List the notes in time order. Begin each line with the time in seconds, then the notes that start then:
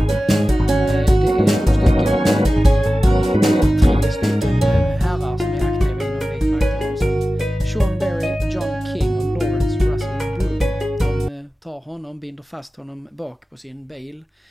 Already playing: G#4
0.01 G#1
0.09 C#4 B4, closed hi-hat
0.29 G#2 G#4, snare, closed hi-hat
0.49 D#4 F#4, kick, closed hi-hat
0.60 G#1
0.68 C#4, closed hi-hat
0.87 G#1, snare, closed hi-hat
1.07 G#1 F#4, kick, closed hi-hat
1.27 F#3 A#3 B3 C#4, closed hi-hat
1.39 G#2
1.47 D#4, snare, closed hi-hat
1.67 G#1 D#4, kick, closed hi-hat
1.86 D#5, kick, closed hi-hat
1.97 G#1
2.06 C#4 C#5, closed hi-hat
2.25 G#2 F#3 A#3 B3 C#4 B4, snare, closed hi-hat
2.45 D#4 G#4, kick, snare, closed hi-hat
2.56 G#1
2.65 C#4, kick, snare, closed hi-hat
2.83 G#1 A4, closed hi-hat
3.03 G#1 F#3 B3 C#4 F#4 A#4, kick, closed hi-hat
3.23 snare, closed hi-hat
3.33 G#2 B4
3.42 D#4, snare, closed hi-hat
3.62 G#1 D#4, kick, closed hi-hat
3.81 F#3 A#3 B3 C#4 G#4, kick, closed hi-hat
3.94 G#1
4.02 C#4 A#4, closed hi-hat
4.22 G#2, snare
4.42 B1 D#4 G#4
4.48 high tom
4.61 A#1 C#4 A#4, mid tom
4.74 mid tom
4.83 G#1
5.01 G#1 F#4, kick, closed hi-hat
5.20 closed hi-hat
5.40 D#4 F4, closed hi-hat
5.59 D#4 F4, kick, closed hi-hat
5.81 F#4, kick, closed hi-hat
6.00 C#4 G#4, closed hi-hat
6.21 A#4, closed hi-hat
6.41 D#4, kick, closed hi-hat
6.61 C#4 B4, kick, closed hi-hat
6.81 G#4, closed hi-hat
7.00 G#1 F#4 A#4, kick, closed hi-hat
7.21 closed hi-hat
7.39 D#4 B4, closed hi-hat
7.60 D#4, kick, closed hi-hat
7.80 C#5, kick, closed hi-hat
8.00 C#4 C#5, closed hi-hat
8.20 D#5, closed hi-hat
8.40 D#4, kick, closed hi-hat
8.61 C#4, closed hi-hat
8.81 closed hi-hat
9.01 G#1 F#4, kick, closed hi-hat
9.20 closed hi-hat
9.40 D#4 F4, closed hi-hat
9.60 D#4, kick, closed hi-hat
9.80 F#4, kick, closed hi-hat
9.99 C#4 G#4, closed hi-hat
10.20 A#4, closed hi-hat
10.40 D#4, kick, closed hi-hat
10.60 C#4 B4, kick, closed hi-hat
10.80 G#4, closed hi-hat
11.00 G#1 F#4 A#4, kick, closed hi-hat
11.20 closed hi-hat